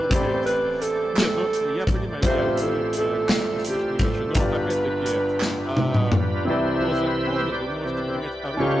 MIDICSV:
0, 0, Header, 1, 5, 480
1, 0, Start_track
1, 0, Key_signature, 0, "major"
1, 0, Tempo, 707798
1, 73, Time_signature, 6, 3, 24, 8
1, 5968, End_track
2, 0, Start_track
2, 0, Title_t, "Alto saxophone"
2, 0, Program_c, 0, 65
2, 0, Note_on_c, 0, 71, 91
2, 89, Note_on_c, 0, 72, 88
2, 99, Note_off_c, 0, 71, 0
2, 307, Note_off_c, 0, 72, 0
2, 311, Note_on_c, 0, 71, 87
2, 554, Note_on_c, 0, 69, 87
2, 565, Note_off_c, 0, 71, 0
2, 794, Note_off_c, 0, 69, 0
2, 800, Note_on_c, 0, 69, 89
2, 1308, Note_off_c, 0, 69, 0
2, 1530, Note_on_c, 0, 72, 90
2, 1746, Note_off_c, 0, 72, 0
2, 1772, Note_on_c, 0, 69, 78
2, 1987, Note_off_c, 0, 69, 0
2, 2016, Note_on_c, 0, 69, 89
2, 2457, Note_off_c, 0, 69, 0
2, 2501, Note_on_c, 0, 67, 69
2, 2711, Note_off_c, 0, 67, 0
2, 2734, Note_on_c, 0, 69, 68
2, 2973, Note_on_c, 0, 71, 88
2, 2983, Note_off_c, 0, 69, 0
2, 3922, Note_off_c, 0, 71, 0
2, 5968, End_track
3, 0, Start_track
3, 0, Title_t, "Grand piano"
3, 0, Program_c, 1, 0
3, 0, Control_c, 1, 64, 127
3, 0, Note_on_c, 1, 74, 63
3, 0, Note_on_c, 1, 83, 50
3, 66, Note_on_c, 1, 60, 58
3, 79, Note_on_c, 1, 67, 50
3, 81, Note_on_c, 1, 33, 56
3, 83, Note_off_c, 1, 74, 0
3, 83, Control_c, 1, 64, 0
3, 84, Note_on_c, 1, 45, 55
3, 85, Note_off_c, 1, 83, 0
3, 88, Note_on_c, 1, 83, 50
3, 100, Note_on_c, 1, 74, 63
3, 208, Control_c, 1, 64, 127
3, 1482, Note_off_c, 1, 60, 0
3, 1489, Note_off_c, 1, 67, 0
3, 1490, Note_off_c, 1, 33, 0
3, 1491, Note_off_c, 1, 45, 0
3, 1493, Note_off_c, 1, 83, 0
3, 1499, Note_off_c, 1, 74, 0
3, 1504, Note_on_c, 1, 60, 57
3, 1516, Note_on_c, 1, 65, 57
3, 1517, Note_on_c, 1, 45, 58
3, 1519, Note_on_c, 1, 33, 59
3, 1523, Control_c, 1, 64, 0
3, 1524, Note_on_c, 1, 67, 53
3, 1540, Note_on_c, 1, 76, 67
3, 1639, Control_c, 1, 64, 127
3, 2921, Note_off_c, 1, 60, 0
3, 2927, Note_off_c, 1, 45, 0
3, 2927, Note_off_c, 1, 65, 0
3, 2928, Note_off_c, 1, 33, 0
3, 2931, Note_off_c, 1, 67, 0
3, 2939, Note_off_c, 1, 76, 0
3, 2940, Note_on_c, 1, 59, 57
3, 2951, Note_on_c, 1, 65, 52
3, 2954, Note_on_c, 1, 31, 59
3, 2959, Note_on_c, 1, 43, 60
3, 2962, Control_c, 1, 64, 0
3, 2963, Note_on_c, 1, 67, 56
3, 2976, Note_on_c, 1, 74, 64
3, 3073, Control_c, 1, 64, 127
3, 4358, Note_off_c, 1, 59, 0
3, 4364, Note_off_c, 1, 65, 0
3, 4365, Note_off_c, 1, 31, 0
3, 4368, Note_off_c, 1, 43, 0
3, 4370, Note_off_c, 1, 67, 0
3, 4375, Note_on_c, 1, 60, 63
3, 4376, Note_off_c, 1, 74, 0
3, 4383, Note_on_c, 1, 64, 53
3, 4389, Note_on_c, 1, 48, 55
3, 4390, Note_on_c, 1, 36, 61
3, 4395, Note_on_c, 1, 71, 55
3, 4402, Control_c, 1, 64, 0
3, 4406, Note_on_c, 1, 74, 64
3, 4533, Control_c, 1, 64, 127
3, 5795, Note_off_c, 1, 60, 0
3, 5799, Note_off_c, 1, 64, 0
3, 5802, Note_off_c, 1, 36, 0
3, 5802, Note_off_c, 1, 48, 0
3, 5805, Note_off_c, 1, 71, 0
3, 5811, Note_off_c, 1, 74, 0
3, 5813, Note_on_c, 1, 61, 58
3, 5828, Note_on_c, 1, 67, 54
3, 5830, Note_on_c, 1, 37, 60
3, 5830, Note_on_c, 1, 49, 59
3, 5837, Note_on_c, 1, 69, 55
3, 5838, Control_c, 1, 64, 0
3, 5843, Note_on_c, 1, 77, 69
3, 5968, Note_off_c, 1, 37, 0
3, 5968, Note_off_c, 1, 49, 0
3, 5968, Note_off_c, 1, 61, 0
3, 5968, Note_off_c, 1, 67, 0
3, 5968, Note_off_c, 1, 69, 0
3, 5968, Note_off_c, 1, 77, 0
3, 5968, End_track
4, 0, Start_track
4, 0, Title_t, "Tonewheel organ"
4, 0, Program_c, 2, 16
4, 0, Note_on_c, 2, 60, 54
4, 0, Note_on_c, 2, 62, 52
4, 0, Note_on_c, 2, 74, 64
4, 76, Note_on_c, 2, 57, 58
4, 81, Note_on_c, 2, 67, 54
4, 1485, Note_off_c, 2, 60, 0
4, 1486, Note_off_c, 2, 74, 0
4, 1500, Note_off_c, 2, 57, 0
4, 1503, Note_off_c, 2, 67, 0
4, 1514, Note_on_c, 2, 45, 58
4, 1514, Note_on_c, 2, 72, 67
4, 1516, Note_on_c, 2, 76, 56
4, 1517, Note_on_c, 2, 65, 54
4, 1521, Note_on_c, 2, 55, 58
4, 2939, Note_off_c, 2, 45, 0
4, 2939, Note_off_c, 2, 72, 0
4, 2940, Note_off_c, 2, 76, 0
4, 2942, Note_off_c, 2, 55, 0
4, 2945, Note_on_c, 2, 59, 53
4, 2950, Note_on_c, 2, 55, 60
4, 2950, Note_on_c, 2, 71, 70
4, 3666, Note_off_c, 2, 62, 0
4, 3669, Note_off_c, 2, 71, 0
4, 3673, Note_off_c, 2, 65, 0
4, 3674, Note_on_c, 2, 62, 49
4, 3677, Note_on_c, 2, 71, 66
4, 3681, Note_on_c, 2, 65, 50
4, 4365, Note_off_c, 2, 62, 0
4, 4369, Note_off_c, 2, 65, 0
4, 4374, Note_off_c, 2, 59, 0
4, 4376, Note_off_c, 2, 55, 0
4, 4384, Note_off_c, 2, 71, 0
4, 4385, Note_on_c, 2, 48, 54
4, 4388, Note_on_c, 2, 67, 64
4, 4391, Note_on_c, 2, 52, 47
4, 4392, Note_on_c, 2, 71, 54
4, 4393, Note_on_c, 2, 64, 62
4, 4397, Note_on_c, 2, 72, 87
4, 5081, Note_off_c, 2, 48, 0
4, 5082, Note_off_c, 2, 67, 0
4, 5084, Note_off_c, 2, 52, 0
4, 5084, Note_off_c, 2, 64, 0
4, 5084, Note_off_c, 2, 71, 0
4, 5100, Note_on_c, 2, 67, 54
4, 5101, Note_on_c, 2, 74, 74
4, 5103, Note_on_c, 2, 71, 55
4, 5135, Note_off_c, 2, 72, 0
4, 5323, Note_on_c, 2, 52, 37
4, 5329, Note_on_c, 2, 60, 47
4, 5331, Note_on_c, 2, 48, 43
4, 5552, Note_off_c, 2, 52, 0
4, 5555, Note_off_c, 2, 60, 0
4, 5556, Note_off_c, 2, 48, 0
4, 5798, Note_off_c, 2, 67, 0
4, 5799, Note_off_c, 2, 71, 0
4, 5819, Note_on_c, 2, 49, 50
4, 5825, Note_on_c, 2, 65, 66
4, 5826, Note_on_c, 2, 61, 56
4, 5831, Note_on_c, 2, 73, 92
4, 5832, Note_on_c, 2, 55, 45
4, 5835, Note_on_c, 2, 67, 63
4, 5847, Note_off_c, 2, 74, 0
4, 5968, Note_off_c, 2, 49, 0
4, 5968, Note_off_c, 2, 55, 0
4, 5968, Note_off_c, 2, 61, 0
4, 5968, Note_off_c, 2, 65, 0
4, 5968, Note_off_c, 2, 67, 0
4, 5968, Note_off_c, 2, 73, 0
4, 5968, End_track
5, 0, Start_track
5, 0, Title_t, "Drums"
5, 74, Note_on_c, 9, 36, 102
5, 75, Note_on_c, 9, 42, 80
5, 142, Note_off_c, 9, 36, 0
5, 142, Note_off_c, 9, 42, 0
5, 315, Note_on_c, 9, 42, 41
5, 383, Note_off_c, 9, 42, 0
5, 554, Note_on_c, 9, 42, 53
5, 622, Note_off_c, 9, 42, 0
5, 790, Note_on_c, 9, 39, 74
5, 799, Note_on_c, 9, 38, 91
5, 799, Note_on_c, 9, 42, 66
5, 858, Note_off_c, 9, 39, 0
5, 867, Note_off_c, 9, 38, 0
5, 867, Note_off_c, 9, 42, 0
5, 1039, Note_on_c, 9, 42, 50
5, 1107, Note_off_c, 9, 42, 0
5, 1269, Note_on_c, 9, 36, 83
5, 1271, Note_on_c, 9, 42, 41
5, 1337, Note_off_c, 9, 36, 0
5, 1338, Note_off_c, 9, 42, 0
5, 1508, Note_on_c, 9, 42, 76
5, 1512, Note_on_c, 9, 36, 104
5, 1576, Note_off_c, 9, 42, 0
5, 1580, Note_off_c, 9, 36, 0
5, 1746, Note_on_c, 9, 42, 46
5, 1813, Note_off_c, 9, 42, 0
5, 1987, Note_on_c, 9, 42, 51
5, 2055, Note_off_c, 9, 42, 0
5, 2231, Note_on_c, 9, 39, 74
5, 2233, Note_on_c, 9, 38, 95
5, 2233, Note_on_c, 9, 42, 62
5, 2298, Note_off_c, 9, 39, 0
5, 2300, Note_off_c, 9, 42, 0
5, 2301, Note_off_c, 9, 38, 0
5, 2471, Note_on_c, 9, 42, 50
5, 2539, Note_off_c, 9, 42, 0
5, 2706, Note_on_c, 9, 42, 40
5, 2709, Note_on_c, 9, 36, 76
5, 2773, Note_off_c, 9, 42, 0
5, 2776, Note_off_c, 9, 36, 0
5, 2947, Note_on_c, 9, 42, 77
5, 2952, Note_on_c, 9, 36, 98
5, 3015, Note_off_c, 9, 42, 0
5, 3020, Note_off_c, 9, 36, 0
5, 3189, Note_on_c, 9, 42, 43
5, 3256, Note_off_c, 9, 42, 0
5, 3430, Note_on_c, 9, 42, 50
5, 3498, Note_off_c, 9, 42, 0
5, 3664, Note_on_c, 9, 39, 74
5, 3676, Note_on_c, 9, 38, 44
5, 3732, Note_off_c, 9, 39, 0
5, 3744, Note_off_c, 9, 38, 0
5, 3911, Note_on_c, 9, 48, 61
5, 3979, Note_off_c, 9, 48, 0
5, 4031, Note_on_c, 9, 47, 56
5, 4099, Note_off_c, 9, 47, 0
5, 4148, Note_on_c, 9, 45, 84
5, 4216, Note_off_c, 9, 45, 0
5, 5968, End_track
0, 0, End_of_file